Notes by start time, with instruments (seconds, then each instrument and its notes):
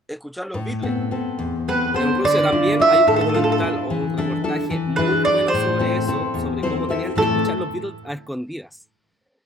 0.54 nylon-string guitar A2
0.82 nylon-string guitar B3 C4 A4
1.11 nylon-string guitar B3 C4 A4
1.39 nylon-string guitar E2
1.68 nylon-string guitar B3 C4 A4, mandolin B4
1.94 nylon-string guitar B3 C4 A4, mandolin C5
2.24 nylon-string guitar D3, mandolin D5
2.52 nylon-string guitar D4 E4 F4
2.80 nylon-string guitar D4 E4 F4, mandolin E5
3.07 nylon-string guitar A2, mandolin A4
3.16 mandolin A4
3.21 mandolin A4
3.29 mandolin A4
3.34 nylon-string guitar D4 E4 F4, mandolin A4
3.44 mandolin A4
3.52 mandolin A4
3.63 nylon-string guitar D4 E4 F4
3.90 nylon-string guitar E3
4.17 nylon-string guitar D4 E4 A4
4.44 nylon-string guitar D4 E4 A4
4.71 nylon-string guitar E3
4.96 nylon-string guitar D4 E4 G#4, mandolin B4
5.25 nylon-string guitar D4 E4 G#4, mandolin D5
5.48 mandolin C5
5.54 nylon-string guitar A2
5.79 nylon-string guitar C4 E4 A4
6.07 nylon-string guitar C4 E4 A4
6.34 nylon-string guitar E2
6.63 nylon-string guitar C4 E4 A4 C5
6.89 nylon-string guitar C4 E4 A4 E5
7.16 nylon-string guitar A2 E3 A3 C4 E4, mandolin A4